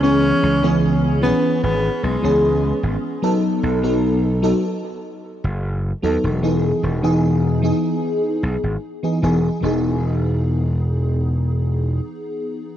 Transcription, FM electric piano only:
X:1
M:4/4
L:1/16
Q:1/4=75
K:E
V:1 name="FM electric piano"
[E,B,CG]3 [E,B,CG]3 [E,B,CG]4- [E,B,CG] [E,B,CG]4- [E,B,CG] | [F,B,DA]3 [F,B,DA]3 [F,B,DA] z6 z [F,B,DA]2 | [E,B,DG]3 [E,B,DG]3 [E,B,DG]4- [E,B,DG] z2 [E,B,DG] [E,B,DG] z | [E,B,DG]16 |]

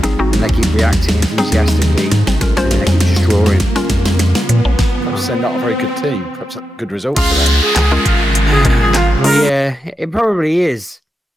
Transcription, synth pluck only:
X:1
M:4/4
L:1/16
Q:1/4=101
K:Db
V:1 name="Synth pluck"
[CEA] [CEG]6- [CEG] z [CEA]6 z | [DFB] [DFc]6- [DFc] z [DFB]6 z | z16 | [A,DFA]4 z [A,DFB]4 z [A,DFB]3 z [A,DFA]2 |]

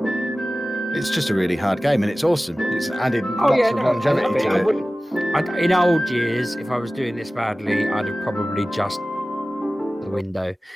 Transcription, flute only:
X:1
M:4/4
L:1/16
Q:"Swing 16ths" 1/4=94
K:Am
V:1 name="Flute"
a'2 g'6- g' z6 z | a'2 g'2 e'2 c'6- c' z3 | a'2 g'6- g' z6 z | a'2 g'2 e'2 c'6- c' z3 |]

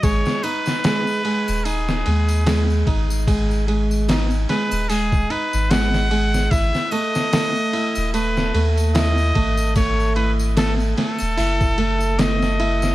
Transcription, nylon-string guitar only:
X:1
M:4/4
L:1/8
Q:"Swing 16ths" 1/4=74
K:G#phr
V:1 name="Nylon-string guitar"
G, D G, G, D G, G, D | G, G, D G, G, D G, G, | E A, A, E A, A, E A, | A, E A, A, E A, A, E |]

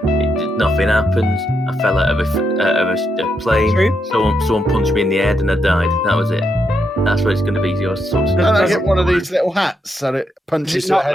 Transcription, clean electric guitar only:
X:1
M:4/4
L:1/8
Q:"Swing 16ths" 1/4=104
K:Ddor
V:1 name="Clean electric guitar"
e d e2 ^f2 e d | c e2 B c2 B A | _B4 c d e d- | d2 d2 e3 z |]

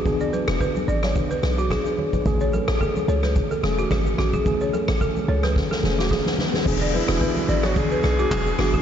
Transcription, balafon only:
X:1
M:4/4
L:1/16
Q:"Swing 16ths" 1/4=109
K:Emix
V:1 name="Balafon"
z d B z B z d c z B z F G2 z2 | z c A z A z c B z A z F G z F G | z c A z A z c B z A z F G2 z2 | z d B z B z d c z B z F G z F G |]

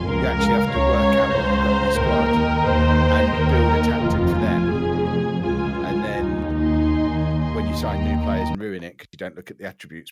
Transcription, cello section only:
X:1
M:3/4
L:1/8
Q:1/4=88
K:Ebmix
V:1 name="Cello section" clef=bass
D,,2 D,,2 D,,2 | E,,2 E,,2 E,,2 | F,,2 F,,2 D,,2 | E,,2 E,,2 E,,2 |]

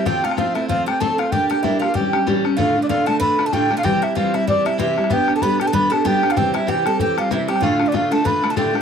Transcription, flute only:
X:1
M:4/4
L:1/16
Q:"Swing" 1/4=190
K:F
V:1 name="Flute"
g2 f2 f2 e2 f2 g2 a2 f2 | g2 g2 e2 f2 g4 z4 | [K:Ddor] f3 d f2 a2 b3 a g3 f | g2 e2 f2 e2 d2 e2 e4 |
g3 a b2 g a b2 a2 g3 f | g2 e2 g2 a2 g2 f2 e2 g2 | f3 d f2 a2 b3 a g3 z |]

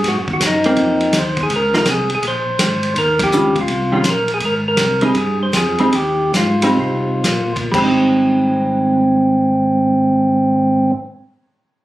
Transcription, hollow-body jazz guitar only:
X:1
M:4/4
L:1/8
Q:"Swing" 1/4=160
K:Ab
V:1 name="Hollow-body jazz guitar"
z3 [B,C]3 z2 | z [F,B,E] z6 | z2 [E,G,DF] z2 [E,G,DF] z2 | z3 [G,CE] z3 [G,CE] |
z3 [G,CE]3 z2 | [G,CE]8- | [G,CE]8 |]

